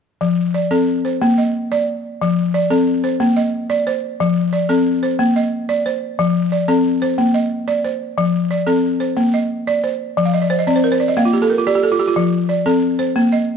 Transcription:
0.21 F3
0.54 D5
0.71 C4 A4
1.05 C5
1.22 A#3
1.38 D#5
1.72 D5
2.22 F3
2.54 D5
2.70 C4 A4
3.04 C5
3.20 A#3
3.36 D#5
3.70 D5
3.87 C5
4.20 F3
4.53 D5
4.69 C4 A4
5.03 C5
5.19 A#3
5.36 D#5
5.69 D5
5.86 C5
6.19 F3
6.52 D5
6.68 C4 A4
7.02 C5
7.18 A#3
7.34 D#5
7.68 D5
7.85 C5
8.18 F3
8.51 D5
8.67 C4 A4
9.00 C5
9.17 A#3
9.34 D#5
9.67 D5
9.84 C5
10.17 F3
10.25 F5
10.34 D#5
10.42 D5
10.50 C5
10.59 D#5
10.67 C4 D5
10.76 C5
10.84 A#4
10.92 C5
11.00 D5
11.08 D#5
11.17 A#3 F5
11.25 F4
11.33 G4
11.42 A4
11.50 A#4
11.58 F4
11.67 G4 D5
11.75 G4
11.83 A4
11.92 F4
11.99 G4
12.08 F4
12.16 F3
12.49 D5
12.66 C4 A4
12.99 C5
13.16 A#3
13.32 D#5

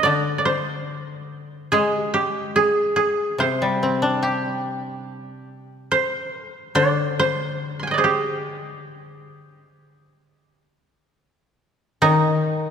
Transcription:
Already playing: C4 G4 G#4 C5
0.03 D3 D5
0.38 D5
0.45 C5
1.72 G#3 G#4
1.96 G4
2.14 G4
2.56 G#4
2.96 G#4
3.38 C3 C5
3.62 G3
3.83 C4
4.02 D4
4.23 G4
5.92 C5
6.46 G#4
6.75 D3 D5
7.19 C5
7.80 G#5 C6
7.87 D#5 G5
7.94 D5
7.98 G#4 C5
8.04 G4
12.02 D#3 D#4

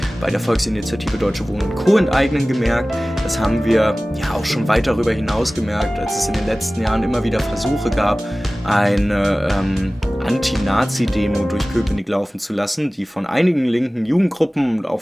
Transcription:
Already playing: D3 F3 A#3 A#4
0.03 A#1, kick, snare, clap, closed hi-hat
0.29 A#2, closed hi-hat
0.43 snare, closed hi-hat
0.55 A#1, kick, closed hi-hat
0.82 D2 D3 F3 A#3, closed hi-hat
1.08 A#1, kick, snare, clap, closed hi-hat
1.34 A#1, closed hi-hat
1.59 C2 E3 G3 A3 C4 A4, kick, closed hi-hat
1.85 C4 C5, closed hi-hat
2.00 C2
2.13 C2, kick, snare, clap, closed hi-hat
2.39 C3, closed hi-hat
2.53 snare
2.64 C2 C4 C5, kick, closed hi-hat
2.90 E2 E4 E5, closed hi-hat
3.16 C2 E4 E5, kick, snare, clap, closed hi-hat
3.43 D2 D4 D5, kick, closed hi-hat
3.69 F3 A3 D4 D5, closed hi-hat
3.97 closed hi-hat
4.10 D2
4.23 D2, kick, snare, clap, closed hi-hat
4.49 D3 F3 A3 D4, closed hi-hat
4.76 D2, kick, closed hi-hat
5.03 D2, closed hi-hat
5.29 D2, kick, snare, clap, closed hi-hat
5.55 E2, closed hi-hat
5.80 F1 G3 A3 F4 F5, kick, closed hi-hat
6.06 G4 G5, closed hi-hat
6.21 F1
6.34 F1, kick, snare, clap, closed hi-hat
6.61 F2, closed hi-hat
6.74 closed hi-hat
6.85 F1 G4 G5, kick, closed hi-hat
7.13 A1 G3 A3 F4, closed hi-hat
7.38 F1 E4 E5, kick, snare, clap, closed hi-hat
7.65 A1 F4 F5, closed hi-hat
7.91 A#1 F3 A#3 D4 D5, kick, closed hi-hat
8.19 closed hi-hat
8.31 A#1
8.45 A#1, kick, snare, clap, closed hi-hat
8.71 A#2, closed hi-hat
8.84 snare
8.97 A#1, kick, closed hi-hat
9.24 D2, closed hi-hat
9.50 A#1, kick, snare, clap, closed hi-hat
9.76 A#1, closed hi-hat, floor tom
10.02 C2 E3 G3 A#3 C4 A#4, kick, closed hi-hat
10.28 C4 C5, closed hi-hat
10.42 C2
10.55 C2, kick, snare, clap, closed hi-hat
10.82 C3, closed hi-hat
10.95 snare, closed hi-hat
11.07 C2 E3 G3 C4 C5, kick, closed hi-hat
11.33 E2 C4 C5, closed hi-hat
11.60 C2, kick, snare, clap, closed hi-hat
11.74 closed hi-hat
11.87 D2, kick, closed hi-hat, floor tom

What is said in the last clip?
bei der Volksinitiative Deutsche Wohnen und Co. enteignen gemerkt. Das haben wir ja auch schon weit darüber hinaus gemerkt, als es in den letzten Jahren immer wieder Versuche gab, eine ähm, Anti-Nazi-Demo durch Köpenick laufen zu lassen, die von einigen linken Jugendgruppen und auch